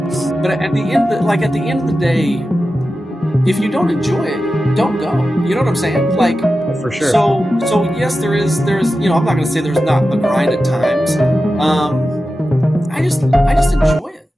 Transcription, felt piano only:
0.00 1.00 D#5 medium
0.95 1.63 F5 medium
5.95 6.45 C#5 medium
6.43 7.11 D#5 medium
7.14 7.64 F5 loud
7.62 8.30 C#5 medium
9.76 10.26 C5 loud
10.23 10.49 D5 medium
10.47 10.85 C5 medium
10.83 11.21 D5 loud
11.19 12.34 D#5 loud
13.33 13.55 F5 loud
13.57 13.62 F5 medium
13.81 13.99 D#5 medium

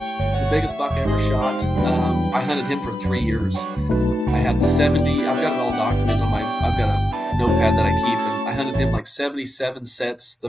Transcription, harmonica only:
0.00 0.36 G5 loud
0.35 0.72 F#5 medium
0.70 1.06 E5 medium
1.07 1.16 G#4 medium
1.07 1.15 C5 medium
1.07 1.39 D#5 medium
1.42 1.51 C5 medium
1.42 1.49 D5 medium
1.42 1.61 F5 medium
1.62 3.01 G5 medium
4.93 5.02 C#5 medium
5.01 5.35 D5 medium
5.37 5.45 B4 medium
5.37 5.43 C#5 medium
5.37 5.68 E5 medium
5.72 5.88 F#5 medium
6.08 6.15 D5 medium
6.08 6.15 E5 medium
6.08 7.09 G5 loud
7.13 8.98 A5 loud

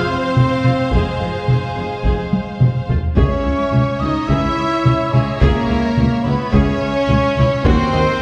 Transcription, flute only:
0.08 0.65 C6 medium
0.91 2.84 G#5 medium
3.16 4.01 C#6 medium
4.00 4.29 D#6 medium
4.27 5.14 E6 medium
5.12 5.38 G#5 medium
5.39 6.25 A#5 loud
6.24 6.51 B5 medium
6.52 7.66 C#6 loud
7.64 8.22 C6 loud

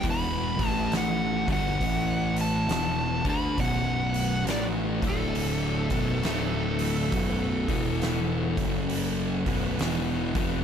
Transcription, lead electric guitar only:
0.11 0.69 B5 loud
0.69 0.92 A5 loud
0.97 1.47 F#5 medium
1.52 2.35 F#5 loud
2.41 3.23 A5 loud
3.29 3.58 B5 medium
3.61 4.44 F#5 loud
4.50 4.65 D5 medium
5.08 9.79 A4 medium

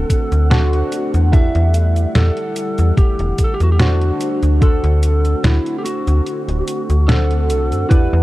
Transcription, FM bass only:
0.32 0.83 D2 medium
1.14 1.32 E2 medium
1.33 1.51 E2 soft
1.55 2.06 E2 loud
2.15 2.31 E2 medium
2.79 2.92 E2 medium
2.97 3.15 E1 soft
3.19 3.33 E1 loud
3.60 4.12 E2 medium
4.43 4.61 D2 medium
4.84 5.35 D2 loud
5.44 5.59 D2 medium
6.07 6.21 D2 medium
6.48 6.62 D1 loud
6.90 7.51 D2 medium
7.50 7.73 C2 medium
7.72 7.85 F#2 medium
7.91 8.08 E2 soft
8.13 8.23 E2 loud

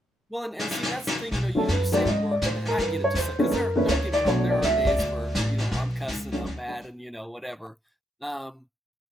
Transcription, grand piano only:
1.55 1.67 D3 medium
1.55 1.67 F#3 medium
1.55 1.68 A3 medium
1.55 1.68 C#4 medium
1.55 1.70 A4 medium
1.72 1.93 B4 medium
1.92 2.04 D#3 medium
1.92 2.04 F#3 medium
1.92 2.04 A3 medium
1.92 2.05 C4 medium
1.92 2.06 D5 medium
2.08 2.29 D#5 medium
2.31 2.43 D5 medium
2.46 2.66 C5 medium
2.68 2.80 A#4 medium
2.81 3.02 B4 medium
3.04 3.16 C#5 medium
3.18 3.39 C5 medium
3.39 3.51 D3 medium
3.39 3.51 E3 medium
3.39 3.51 A#3 medium
3.39 3.51 C#4 medium
3.39 3.53 B4 medium
3.49 3.52 A4 medium
3.54 3.75 A#4 medium
3.76 3.87 D3 medium
3.76 3.88 E3 medium
3.76 3.88 A#3 medium
3.76 3.88 C#4 medium
3.76 3.89 B4 medium
3.92 4.13 C#5 medium
4.14 4.26 D5 medium
4.27 5.28 F#3 medium
4.27 5.28 A3 medium
4.27 5.28 B3 medium
4.27 5.28 D4 medium
4.27 4.49 C#5 medium
4.50 4.62 D5 medium
4.64 4.86 E5 medium
4.87 5.68 D5 medium
6.32 6.44 D3 medium
6.32 6.44 F#3 medium
6.32 6.44 A3 medium
6.32 6.44 C#4 medium
6.68 6.80 D3 medium
6.68 6.80 F#3 medium
6.68 6.80 A3 medium
6.68 6.80 D4 medium

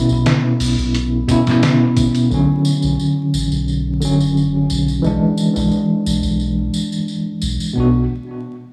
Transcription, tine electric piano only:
0.00 1.24 B2 medium
0.00 1.24 B3 medium
0.00 1.25 C#4 medium
0.00 1.26 E4 loud
1.27 2.26 B2 medium
1.27 2.27 B3 medium
1.27 2.27 C#4 medium
1.32 2.28 E4 medium
2.30 3.97 D3 medium
2.30 3.98 F#3 medium
2.34 3.99 C#4 medium
4.00 4.99 D3 medium
4.00 5.00 F#3 medium
4.05 5.01 C#4 medium
5.02 6.69 E3 medium
5.02 6.70 G#3 medium
5.07 6.71 D4 medium
7.73 8.00 B2 medium
7.73 8.01 B3 medium
7.77 8.02 D4 medium
7.77 8.04 F#4 medium

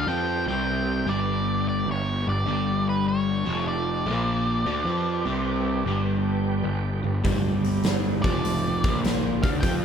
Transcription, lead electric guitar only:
0.08 0.44 G5 loud
0.49 1.09 G5 loud
1.09 1.67 D5 medium
1.69 1.88 D5 medium
1.91 2.29 C#5 medium
2.29 2.89 D5 medium
2.89 3.08 B4 medium
3.08 3.67 C#5 medium
3.68 6.02 D5 medium
8.22 8.99 D5 loud
9.43 9.48 F5 medium
9.61 9.72 G5 loud

